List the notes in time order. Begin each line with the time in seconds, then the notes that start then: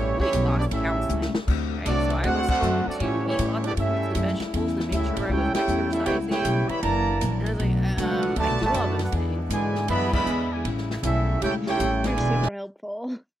Already playing: A1 A2 C#3 E3 G3 A3 C#4 E4 G4 C#5
0.19 E3 G3 A3 C#4 E4 G4 C#5, muted upright bass stroke, kick
0.33 B1 A2 G3 C#4 E4, hi-hat pedal, ride
0.57 B3 D4 E4 G4 D5
0.70 A1 A2 G3 C#4 E4 G4 A4 E5, ride
1.09 C#2 A2 G3 C#4 E4, hi-hat pedal
1.22 snare
1.35 snare
1.47 D2 C3 D3 F#3 A3 C4 D4 F#4, kick, crash
1.86 C2 D3 F#3 A3 C4 D4 F#4 A4 D5, hi-hat pedal, ride
2.10 ride
2.23 D2 D3 A3 C4 D4 F#4 A4 C5 F#5, ride
2.48 A3 C4 D4 F#4 A4 C5 F#5, kick, crash
2.61 F#2 D3 A3 C4 F#4, hi-hat pedal
2.87 F#3 A3 C4 D4 F#4 A4 D5, muted upright bass stroke
2.99 A2 C#3 E3 G3 A3 C#4 E4 G4 C#5, ride
3.26 E3 G3 A3 C#4 E4 G4 C#5
3.38 A2 G3 C#4 E4, hi-hat pedal, ride
3.64 B3 D4 E4 G4 D5, ride
3.76 G2 A2 G3 C#4 E4 G4 A4 E5, ride
4.15 F#2 A2 G3 C#4 E4, hi-hat pedal, ride
4.28 snare
4.40 muted upright bass stroke, snare, ride
4.53 E2 A2 G3 C#4 E4, ride
4.67 snare
4.80 snare
4.91 D2 A2 G3 C#4 E4 G4 A4 E5, hi-hat pedal, ride
5.04 C#2
5.17 A1, ride
5.29 C#2 A2 G3 C#4 E4 G4 A4 C#5 G5
5.54 C#4 E4 G4 A4 C#5 G5, muted upright bass stroke, snare, ride
5.68 E2 A2 G3 C#4 E4, hi-hat pedal
5.92 G3 C#4 E4 G4 A4 E5, ride
6.06 C#2 C#3 G3 B3 E4 G4 B4 C#5 G5, ride
6.10 E4
6.31 B3 E4 G4 B4 C#5 G5, snare
6.45 B1 C#3 G3 B3 E4, hi-hat pedal, ride
6.69 E3 G3 B3 G4 C#5 E5 B5, muted upright bass stroke, ride
6.82 F#1 F#2 D3 E3 F#3 A#3 D4 E4 D5 A5 A#5, ride
6.87 D4
7.21 A#1 F#2 E3 A#3 D4, hi-hat pedal, ride
7.46 ride
7.59 B1 B2 F#3 A3 B3 D4 F#4, ride
7.97 C#2 B2 F#3 A3 D4 F#4 A4 B4 F#5, hi-hat pedal, ride
8.23 ride
8.35 D2 B2 D3 F#3 A3 D4 F#4 A5, ride
8.39 B4 D5
8.48 B1, snare
8.61 A1 D3 F#3 A3 F#4 B4 D5 A5, snare
8.74 F#2 B2 F#3 A3 D4, hi-hat pedal, ride
8.99 A3 D4 F#4 A4 B4 F#5, snare, ride
9.12 E2 E3 G#3 B3 D4 E4 G#4, ride
9.50 G#2 B2 D3 E3 G#3 B3 D4 E4 G#4 B4 D5 G#5, hi-hat pedal, ride
9.75 snare
9.88 F#2 D3 E3 G#3 B3 D4 G#4 D5 E5 B5, ride
10.13 D3 G#3 B3 G#4 D5 E5 B5, kick, crash
10.26 E2 E3 B3 D4 G#4, hi-hat pedal
10.52 B2 D3 G#3 E4 B4 D5 G#5
10.65 A1 A2 C#3 G3 A3 C#4 E4, ride
10.78 snare
10.91 snare
11.03 B1 A2 G3 C#4 E4 G4 A4 E5, hi-hat pedal, ride
11.41 C#2 A2 G3 C#4 E4 G4 A4 C#5 G5, ride
11.67 C#4 E4 G4 A4 C#5 G5, snare
11.79 A1 A2 G3 C#4 E4, hi-hat pedal, ride
12.04 B2 D3 G#3 E4 B4 D5 G#5, snare, ride
12.18 E1 D3 E3 G#3 B3 D4 G#4, ride
12.42 snare